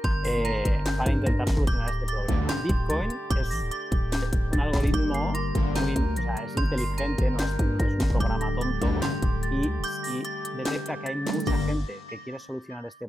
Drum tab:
CC |------------------------------------------------|------------------------------------------------|------------------------------------------------|------------------------------------------------|
HH |x-----o-----x-----x-----x-----x-----x-----x-----|x-----x-----x-----x-----x-----x-----x-----x-----|x-----o-----x-----x-----x-----x-----x-----x-x-x-|x-----x-----x-----x-----x-----x-----x-----x-----|
CP |------------------------x-----------------x-----|------------------------x-----------------------|------------------------x-----------------x-----|------------------------x-----------------------|
SD |------------------------o-----------------o-----|------------------------o-----------------------|------------------------o--r--------------o-----|------------------------o-----------------------|
BD |o-----------------o-----------o-----o-----o--o--|o-----------------o-----------o-----------------|o-----------------o-----------o-----o-----o--o--|o-----------------o-----------o-----------------|

CC |------------------------------------------------|------------------------------------------------|------------------------------------------------|x-----------------------------------------------|
HH |x-----o-----x-----x-----x-----x-----x-----x-----|x-----x-----x-----x-----x-----x-----x-----x-----|x-----o-----x-----x-----x-----x-----x-----x-x-x-|------------------------------------------------|
CP |------------------------x-----------------x-----|------------------------x-----------------------|------------------------x-----------------x-----|------------------------------------------------|
SD |------------------------o-----------------o-----|------------------------o-----------------------|------------------------o--r--------------o-----|------------------------------------------------|
BD |o-----------------o-----------o-----o-----o--o--|o-----------------o-----------o-----------------|------------------------------------------------|o-----------------------------------------------|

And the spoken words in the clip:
Eh, para intentar solucionar este problema. Bitcoin es un algoritmo muy, o sea, es inteligente, no es, no es un programa tonto y si detecta que hay mucha gente que quiere solucionar este